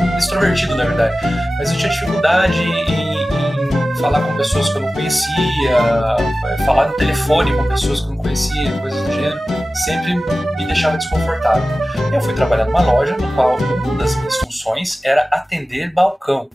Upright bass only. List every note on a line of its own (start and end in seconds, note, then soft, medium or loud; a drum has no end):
0.00 0.40 G1 medium
0.41 0.81 F1 medium
0.81 1.21 A1 medium
1.22 1.62 B1 medium
1.64 2.04 C2 medium
2.04 2.44 F2 medium
2.45 2.86 E2 medium
2.87 3.27 G2 medium
3.29 3.69 C3 medium
3.70 4.10 B2 medium
4.11 4.51 A2 medium
4.52 4.92 G2 medium
4.94 5.34 D2 medium
5.36 5.75 C2 medium
5.75 6.16 B1 medium
6.17 6.58 A1 medium
6.59 6.83 G1 medium
6.83 muted upright bass stroke soft
6.98 7.39 C2 loud
7.40 7.80 B1 medium
7.81 8.22 A1 medium
8.23 8.63 G1 medium
8.63 9.04 G2 medium
9.06 9.30 F#2 medium
9.31 muted upright bass stroke soft
9.47 9.86 D2 medium
9.87 10.27 E2 medium
10.27 10.69 F#2 medium
10.70 11.10 E2 medium
11.11 11.52 D2 medium
11.53 11.93 C2 medium
11.94 12.33 A1 loud
12.34 12.75 B1 medium
12.77 13.01 C2 medium
13.19 13.58 D2 medium
13.58 13.99 B1 medium
14.01 14.24 C2 medium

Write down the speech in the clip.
extrovertido, na verdade. Mas eu tinha dificuldade em, em falar com pessoas que eu não conhecia, é, falar no telefone com pessoas que eu não conhecia, coisas do gênero. Sempre me deixava desconfortável. Eu fui trabalhar numa loja no qual uma das minhas funções era atender balcão.